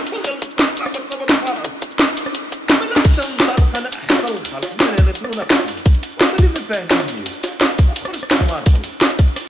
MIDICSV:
0, 0, Header, 1, 2, 480
1, 0, Start_track
1, 0, Tempo, 350877
1, 331, Time_signature, 4, 2, 24, 8
1, 12965, End_track
2, 0, Start_track
2, 0, Title_t, "Drums"
2, 90, Note_on_c, 9, 42, 61
2, 217, Note_off_c, 9, 42, 0
2, 217, Note_on_c, 9, 42, 36
2, 333, Note_off_c, 9, 42, 0
2, 333, Note_on_c, 9, 42, 90
2, 334, Note_on_c, 9, 36, 119
2, 469, Note_off_c, 9, 42, 0
2, 471, Note_off_c, 9, 36, 0
2, 574, Note_on_c, 9, 36, 113
2, 574, Note_on_c, 9, 42, 61
2, 574, Note_on_c, 9, 69, 54
2, 697, Note_off_c, 9, 69, 0
2, 697, Note_on_c, 9, 69, 27
2, 711, Note_off_c, 9, 36, 0
2, 711, Note_off_c, 9, 42, 0
2, 811, Note_on_c, 9, 38, 121
2, 811, Note_on_c, 9, 42, 89
2, 834, Note_off_c, 9, 69, 0
2, 948, Note_off_c, 9, 38, 0
2, 948, Note_off_c, 9, 42, 0
2, 1052, Note_on_c, 9, 42, 64
2, 1052, Note_on_c, 9, 69, 57
2, 1177, Note_on_c, 9, 37, 49
2, 1188, Note_off_c, 9, 42, 0
2, 1188, Note_off_c, 9, 69, 0
2, 1288, Note_on_c, 9, 42, 93
2, 1314, Note_off_c, 9, 37, 0
2, 1424, Note_off_c, 9, 42, 0
2, 1530, Note_on_c, 9, 42, 67
2, 1530, Note_on_c, 9, 69, 56
2, 1667, Note_off_c, 9, 42, 0
2, 1667, Note_off_c, 9, 69, 0
2, 1768, Note_on_c, 9, 38, 125
2, 1768, Note_on_c, 9, 42, 90
2, 1895, Note_on_c, 9, 69, 28
2, 1905, Note_off_c, 9, 38, 0
2, 1905, Note_off_c, 9, 42, 0
2, 2009, Note_off_c, 9, 69, 0
2, 2009, Note_on_c, 9, 42, 62
2, 2009, Note_on_c, 9, 69, 52
2, 2135, Note_off_c, 9, 42, 0
2, 2135, Note_on_c, 9, 42, 36
2, 2146, Note_off_c, 9, 69, 0
2, 2250, Note_off_c, 9, 42, 0
2, 2250, Note_on_c, 9, 42, 91
2, 2252, Note_on_c, 9, 36, 127
2, 2386, Note_off_c, 9, 42, 0
2, 2389, Note_off_c, 9, 36, 0
2, 2490, Note_on_c, 9, 42, 57
2, 2490, Note_on_c, 9, 69, 57
2, 2492, Note_on_c, 9, 36, 109
2, 2617, Note_off_c, 9, 69, 0
2, 2617, Note_on_c, 9, 69, 26
2, 2626, Note_off_c, 9, 42, 0
2, 2628, Note_off_c, 9, 36, 0
2, 2728, Note_on_c, 9, 38, 127
2, 2728, Note_on_c, 9, 42, 84
2, 2753, Note_off_c, 9, 69, 0
2, 2865, Note_off_c, 9, 38, 0
2, 2865, Note_off_c, 9, 42, 0
2, 2969, Note_on_c, 9, 46, 84
2, 2969, Note_on_c, 9, 69, 61
2, 3094, Note_on_c, 9, 37, 47
2, 3106, Note_off_c, 9, 46, 0
2, 3106, Note_off_c, 9, 69, 0
2, 3210, Note_on_c, 9, 42, 90
2, 3231, Note_off_c, 9, 37, 0
2, 3346, Note_off_c, 9, 42, 0
2, 3449, Note_on_c, 9, 42, 63
2, 3449, Note_on_c, 9, 69, 58
2, 3451, Note_on_c, 9, 36, 68
2, 3586, Note_off_c, 9, 42, 0
2, 3586, Note_off_c, 9, 69, 0
2, 3588, Note_off_c, 9, 36, 0
2, 3688, Note_on_c, 9, 38, 116
2, 3825, Note_off_c, 9, 38, 0
2, 4053, Note_on_c, 9, 38, 78
2, 4168, Note_on_c, 9, 42, 101
2, 4168, Note_on_c, 9, 49, 108
2, 4169, Note_on_c, 9, 51, 91
2, 4173, Note_on_c, 9, 36, 120
2, 4190, Note_off_c, 9, 38, 0
2, 4294, Note_off_c, 9, 51, 0
2, 4294, Note_on_c, 9, 51, 47
2, 4305, Note_off_c, 9, 42, 0
2, 4305, Note_off_c, 9, 49, 0
2, 4309, Note_off_c, 9, 36, 0
2, 4409, Note_off_c, 9, 51, 0
2, 4409, Note_on_c, 9, 51, 67
2, 4411, Note_on_c, 9, 42, 67
2, 4411, Note_on_c, 9, 69, 57
2, 4534, Note_off_c, 9, 69, 0
2, 4534, Note_on_c, 9, 69, 27
2, 4546, Note_off_c, 9, 51, 0
2, 4548, Note_off_c, 9, 42, 0
2, 4648, Note_on_c, 9, 38, 116
2, 4648, Note_on_c, 9, 51, 88
2, 4649, Note_off_c, 9, 38, 0
2, 4649, Note_on_c, 9, 38, 115
2, 4649, Note_on_c, 9, 42, 96
2, 4670, Note_off_c, 9, 69, 0
2, 4776, Note_off_c, 9, 51, 0
2, 4776, Note_on_c, 9, 51, 43
2, 4785, Note_off_c, 9, 38, 0
2, 4785, Note_off_c, 9, 42, 0
2, 4889, Note_off_c, 9, 51, 0
2, 4889, Note_on_c, 9, 37, 33
2, 4889, Note_on_c, 9, 42, 68
2, 4889, Note_on_c, 9, 51, 72
2, 4889, Note_on_c, 9, 69, 63
2, 4892, Note_on_c, 9, 36, 102
2, 5025, Note_off_c, 9, 37, 0
2, 5025, Note_off_c, 9, 42, 0
2, 5025, Note_off_c, 9, 69, 0
2, 5026, Note_off_c, 9, 51, 0
2, 5029, Note_off_c, 9, 36, 0
2, 5127, Note_on_c, 9, 37, 38
2, 5127, Note_on_c, 9, 42, 100
2, 5129, Note_on_c, 9, 51, 91
2, 5264, Note_off_c, 9, 37, 0
2, 5264, Note_off_c, 9, 42, 0
2, 5266, Note_off_c, 9, 51, 0
2, 5368, Note_on_c, 9, 42, 70
2, 5368, Note_on_c, 9, 51, 70
2, 5368, Note_on_c, 9, 69, 60
2, 5505, Note_off_c, 9, 42, 0
2, 5505, Note_off_c, 9, 51, 0
2, 5505, Note_off_c, 9, 69, 0
2, 5607, Note_on_c, 9, 38, 122
2, 5607, Note_on_c, 9, 42, 99
2, 5610, Note_off_c, 9, 38, 0
2, 5610, Note_on_c, 9, 38, 118
2, 5610, Note_on_c, 9, 51, 89
2, 5733, Note_on_c, 9, 37, 40
2, 5733, Note_on_c, 9, 69, 30
2, 5736, Note_off_c, 9, 38, 0
2, 5736, Note_on_c, 9, 38, 46
2, 5744, Note_off_c, 9, 42, 0
2, 5747, Note_off_c, 9, 51, 0
2, 5847, Note_off_c, 9, 69, 0
2, 5847, Note_on_c, 9, 46, 70
2, 5847, Note_on_c, 9, 69, 57
2, 5851, Note_on_c, 9, 51, 71
2, 5870, Note_off_c, 9, 37, 0
2, 5873, Note_off_c, 9, 38, 0
2, 5972, Note_on_c, 9, 42, 38
2, 5984, Note_off_c, 9, 46, 0
2, 5984, Note_off_c, 9, 69, 0
2, 5987, Note_off_c, 9, 51, 0
2, 6086, Note_off_c, 9, 42, 0
2, 6086, Note_on_c, 9, 42, 98
2, 6090, Note_on_c, 9, 51, 88
2, 6223, Note_off_c, 9, 42, 0
2, 6226, Note_off_c, 9, 51, 0
2, 6327, Note_on_c, 9, 42, 65
2, 6327, Note_on_c, 9, 69, 54
2, 6329, Note_on_c, 9, 38, 43
2, 6329, Note_on_c, 9, 51, 69
2, 6453, Note_off_c, 9, 69, 0
2, 6453, Note_on_c, 9, 69, 27
2, 6464, Note_off_c, 9, 42, 0
2, 6466, Note_off_c, 9, 38, 0
2, 6466, Note_off_c, 9, 51, 0
2, 6568, Note_on_c, 9, 38, 121
2, 6568, Note_on_c, 9, 51, 90
2, 6569, Note_off_c, 9, 38, 0
2, 6569, Note_on_c, 9, 38, 117
2, 6569, Note_on_c, 9, 42, 92
2, 6590, Note_off_c, 9, 69, 0
2, 6705, Note_off_c, 9, 51, 0
2, 6706, Note_off_c, 9, 38, 0
2, 6706, Note_off_c, 9, 42, 0
2, 6806, Note_on_c, 9, 51, 75
2, 6809, Note_on_c, 9, 42, 66
2, 6809, Note_on_c, 9, 69, 59
2, 6812, Note_on_c, 9, 36, 110
2, 6943, Note_off_c, 9, 51, 0
2, 6946, Note_off_c, 9, 42, 0
2, 6946, Note_off_c, 9, 69, 0
2, 6949, Note_off_c, 9, 36, 0
2, 7048, Note_on_c, 9, 42, 94
2, 7174, Note_on_c, 9, 37, 48
2, 7185, Note_off_c, 9, 42, 0
2, 7286, Note_on_c, 9, 51, 73
2, 7288, Note_on_c, 9, 42, 67
2, 7288, Note_on_c, 9, 69, 59
2, 7310, Note_off_c, 9, 37, 0
2, 7416, Note_on_c, 9, 37, 42
2, 7422, Note_off_c, 9, 51, 0
2, 7425, Note_off_c, 9, 42, 0
2, 7425, Note_off_c, 9, 69, 0
2, 7526, Note_on_c, 9, 38, 117
2, 7526, Note_on_c, 9, 51, 90
2, 7531, Note_off_c, 9, 38, 0
2, 7531, Note_on_c, 9, 38, 127
2, 7531, Note_on_c, 9, 42, 100
2, 7553, Note_off_c, 9, 37, 0
2, 7654, Note_off_c, 9, 38, 0
2, 7654, Note_on_c, 9, 38, 52
2, 7657, Note_on_c, 9, 69, 28
2, 7663, Note_off_c, 9, 51, 0
2, 7668, Note_off_c, 9, 42, 0
2, 7770, Note_off_c, 9, 69, 0
2, 7770, Note_on_c, 9, 46, 77
2, 7770, Note_on_c, 9, 51, 68
2, 7770, Note_on_c, 9, 69, 54
2, 7791, Note_off_c, 9, 38, 0
2, 7897, Note_on_c, 9, 42, 35
2, 7906, Note_off_c, 9, 51, 0
2, 7907, Note_off_c, 9, 46, 0
2, 7907, Note_off_c, 9, 69, 0
2, 8010, Note_on_c, 9, 51, 88
2, 8012, Note_off_c, 9, 42, 0
2, 8012, Note_on_c, 9, 42, 89
2, 8013, Note_on_c, 9, 36, 127
2, 8134, Note_off_c, 9, 51, 0
2, 8134, Note_on_c, 9, 51, 46
2, 8149, Note_off_c, 9, 42, 0
2, 8150, Note_off_c, 9, 36, 0
2, 8248, Note_off_c, 9, 51, 0
2, 8248, Note_on_c, 9, 51, 67
2, 8251, Note_on_c, 9, 42, 63
2, 8251, Note_on_c, 9, 69, 57
2, 8376, Note_off_c, 9, 69, 0
2, 8376, Note_on_c, 9, 69, 27
2, 8385, Note_off_c, 9, 51, 0
2, 8388, Note_off_c, 9, 42, 0
2, 8491, Note_on_c, 9, 38, 121
2, 8491, Note_on_c, 9, 42, 90
2, 8491, Note_on_c, 9, 51, 86
2, 8512, Note_off_c, 9, 69, 0
2, 8615, Note_off_c, 9, 51, 0
2, 8615, Note_on_c, 9, 51, 47
2, 8628, Note_off_c, 9, 38, 0
2, 8628, Note_off_c, 9, 42, 0
2, 8729, Note_on_c, 9, 37, 36
2, 8729, Note_on_c, 9, 42, 66
2, 8729, Note_on_c, 9, 69, 57
2, 8730, Note_off_c, 9, 51, 0
2, 8730, Note_on_c, 9, 51, 73
2, 8733, Note_on_c, 9, 36, 113
2, 8866, Note_off_c, 9, 37, 0
2, 8866, Note_off_c, 9, 42, 0
2, 8866, Note_off_c, 9, 69, 0
2, 8867, Note_off_c, 9, 51, 0
2, 8870, Note_off_c, 9, 36, 0
2, 8970, Note_on_c, 9, 37, 37
2, 8970, Note_on_c, 9, 42, 94
2, 8970, Note_on_c, 9, 51, 87
2, 9107, Note_off_c, 9, 37, 0
2, 9107, Note_off_c, 9, 42, 0
2, 9107, Note_off_c, 9, 51, 0
2, 9209, Note_on_c, 9, 42, 65
2, 9209, Note_on_c, 9, 69, 55
2, 9210, Note_on_c, 9, 51, 74
2, 9346, Note_off_c, 9, 42, 0
2, 9346, Note_off_c, 9, 69, 0
2, 9347, Note_off_c, 9, 51, 0
2, 9449, Note_on_c, 9, 38, 120
2, 9449, Note_on_c, 9, 42, 92
2, 9449, Note_on_c, 9, 51, 88
2, 9574, Note_on_c, 9, 37, 40
2, 9574, Note_on_c, 9, 69, 28
2, 9577, Note_off_c, 9, 38, 0
2, 9577, Note_on_c, 9, 38, 45
2, 9585, Note_off_c, 9, 42, 0
2, 9586, Note_off_c, 9, 51, 0
2, 9687, Note_off_c, 9, 69, 0
2, 9687, Note_on_c, 9, 46, 80
2, 9687, Note_on_c, 9, 69, 56
2, 9690, Note_on_c, 9, 51, 70
2, 9711, Note_off_c, 9, 37, 0
2, 9714, Note_off_c, 9, 38, 0
2, 9815, Note_on_c, 9, 42, 36
2, 9824, Note_off_c, 9, 46, 0
2, 9824, Note_off_c, 9, 69, 0
2, 9827, Note_off_c, 9, 51, 0
2, 9930, Note_off_c, 9, 42, 0
2, 9930, Note_on_c, 9, 42, 90
2, 9933, Note_on_c, 9, 51, 91
2, 10067, Note_off_c, 9, 42, 0
2, 10069, Note_off_c, 9, 51, 0
2, 10169, Note_on_c, 9, 42, 60
2, 10169, Note_on_c, 9, 69, 57
2, 10174, Note_on_c, 9, 38, 42
2, 10174, Note_on_c, 9, 51, 67
2, 10295, Note_off_c, 9, 69, 0
2, 10295, Note_on_c, 9, 69, 27
2, 10306, Note_off_c, 9, 42, 0
2, 10311, Note_off_c, 9, 38, 0
2, 10311, Note_off_c, 9, 51, 0
2, 10409, Note_on_c, 9, 38, 124
2, 10409, Note_on_c, 9, 42, 86
2, 10410, Note_off_c, 9, 38, 0
2, 10410, Note_on_c, 9, 38, 117
2, 10410, Note_on_c, 9, 51, 89
2, 10432, Note_off_c, 9, 69, 0
2, 10546, Note_off_c, 9, 42, 0
2, 10547, Note_off_c, 9, 38, 0
2, 10547, Note_off_c, 9, 51, 0
2, 10648, Note_on_c, 9, 42, 64
2, 10648, Note_on_c, 9, 69, 58
2, 10651, Note_on_c, 9, 51, 73
2, 10653, Note_on_c, 9, 36, 110
2, 10785, Note_off_c, 9, 42, 0
2, 10785, Note_off_c, 9, 69, 0
2, 10788, Note_off_c, 9, 51, 0
2, 10790, Note_off_c, 9, 36, 0
2, 10889, Note_on_c, 9, 42, 92
2, 10892, Note_on_c, 9, 51, 87
2, 11015, Note_on_c, 9, 37, 47
2, 11017, Note_off_c, 9, 51, 0
2, 11017, Note_on_c, 9, 51, 45
2, 11026, Note_off_c, 9, 42, 0
2, 11130, Note_on_c, 9, 42, 63
2, 11130, Note_on_c, 9, 69, 57
2, 11132, Note_off_c, 9, 51, 0
2, 11132, Note_on_c, 9, 51, 73
2, 11152, Note_off_c, 9, 37, 0
2, 11256, Note_on_c, 9, 37, 38
2, 11267, Note_off_c, 9, 42, 0
2, 11267, Note_off_c, 9, 69, 0
2, 11269, Note_off_c, 9, 51, 0
2, 11368, Note_on_c, 9, 38, 127
2, 11368, Note_on_c, 9, 42, 91
2, 11369, Note_off_c, 9, 38, 0
2, 11369, Note_on_c, 9, 38, 124
2, 11369, Note_on_c, 9, 51, 86
2, 11393, Note_off_c, 9, 37, 0
2, 11494, Note_on_c, 9, 69, 28
2, 11496, Note_off_c, 9, 38, 0
2, 11496, Note_on_c, 9, 38, 51
2, 11497, Note_on_c, 9, 36, 61
2, 11505, Note_off_c, 9, 42, 0
2, 11506, Note_off_c, 9, 51, 0
2, 11607, Note_off_c, 9, 69, 0
2, 11607, Note_on_c, 9, 46, 80
2, 11607, Note_on_c, 9, 69, 56
2, 11611, Note_on_c, 9, 51, 68
2, 11633, Note_off_c, 9, 38, 0
2, 11634, Note_off_c, 9, 36, 0
2, 11734, Note_on_c, 9, 42, 35
2, 11744, Note_off_c, 9, 46, 0
2, 11744, Note_off_c, 9, 69, 0
2, 11748, Note_off_c, 9, 51, 0
2, 11847, Note_off_c, 9, 42, 0
2, 11847, Note_on_c, 9, 42, 93
2, 11851, Note_on_c, 9, 36, 122
2, 11852, Note_on_c, 9, 51, 90
2, 11975, Note_off_c, 9, 51, 0
2, 11975, Note_on_c, 9, 51, 49
2, 11984, Note_off_c, 9, 42, 0
2, 11988, Note_off_c, 9, 36, 0
2, 12088, Note_off_c, 9, 51, 0
2, 12088, Note_on_c, 9, 42, 58
2, 12088, Note_on_c, 9, 51, 64
2, 12088, Note_on_c, 9, 69, 60
2, 12214, Note_off_c, 9, 69, 0
2, 12214, Note_on_c, 9, 69, 28
2, 12225, Note_off_c, 9, 42, 0
2, 12225, Note_off_c, 9, 51, 0
2, 12328, Note_on_c, 9, 38, 116
2, 12328, Note_on_c, 9, 51, 87
2, 12329, Note_off_c, 9, 38, 0
2, 12329, Note_on_c, 9, 38, 118
2, 12329, Note_on_c, 9, 42, 89
2, 12351, Note_off_c, 9, 69, 0
2, 12454, Note_off_c, 9, 51, 0
2, 12454, Note_on_c, 9, 51, 46
2, 12465, Note_off_c, 9, 38, 0
2, 12465, Note_off_c, 9, 42, 0
2, 12568, Note_on_c, 9, 37, 33
2, 12568, Note_on_c, 9, 42, 67
2, 12568, Note_on_c, 9, 69, 61
2, 12571, Note_off_c, 9, 51, 0
2, 12571, Note_on_c, 9, 36, 106
2, 12571, Note_on_c, 9, 51, 74
2, 12705, Note_off_c, 9, 37, 0
2, 12705, Note_off_c, 9, 42, 0
2, 12705, Note_off_c, 9, 69, 0
2, 12708, Note_off_c, 9, 36, 0
2, 12708, Note_off_c, 9, 51, 0
2, 12809, Note_on_c, 9, 37, 35
2, 12809, Note_on_c, 9, 42, 88
2, 12812, Note_on_c, 9, 51, 90
2, 12946, Note_off_c, 9, 37, 0
2, 12946, Note_off_c, 9, 42, 0
2, 12948, Note_off_c, 9, 51, 0
2, 12965, End_track
0, 0, End_of_file